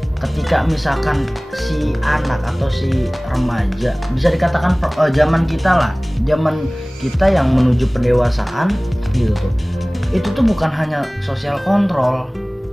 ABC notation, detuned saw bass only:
X:1
M:4/4
L:1/8
Q:"Swing 16ths" 1/4=135
K:Dphr
V:1 name="Detuned saw bass" clef=bass
D,,3 A,,,3 z B,,, | B,,,3 F,,3 z F,,, | G,,,3 D,,3 z C,, | C,,3 G,,, z4 |
D,,3 A,,,3 z B,,, | B,,,3 F,,3 z F,,, |]